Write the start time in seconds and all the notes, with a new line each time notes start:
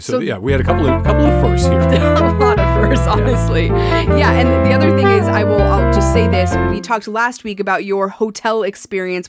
0.48 F1
0.67 A3 F4 A4 C5
0.88 E4
1.05 C2 A3 D4 A4 C5
1.25 F3 F4 F5
1.44 F3 F4 F5
1.61 E2 C4
1.81 E3 E4 E5
2.00 E3 D4 E4 E5
2.19 G#3 E4 G#4 B4
2.39 G#4
2.56 B1 E3 E4 E5
2.75 G#3 G#4 B4
2.95 E3 E4 E5
3.13 A1 G#3 G#4 B4
3.32 E3 E4 E5
3.69 G3 F4 G4 A4
3.91 E4
4.07 E2 G3 D4 G4 A4
4.26 E3 C4 E4 E5
4.45 E3 E4 E5
4.64 G2
4.82 G3 G4 G5
5.02 G3 G4 G5
5.21 A#3 E4 A#4 D5
5.42 D4
5.58 C2 G3 G4 G5
5.77 A#3 E4 A#4 C5
5.95 G3 G4 G5
6.14 F2 A#3 A#4 C5
6.33 F3 F4 F5
6.51 F1 F3 C4 E4 F4 A4 C5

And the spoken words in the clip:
So, So- yeah, we had a couple of couple of firsts here. a lot of firsts, honestly. Yeah. and the other thing is, I will, I'll just say this. We talked last week about your hotel experience.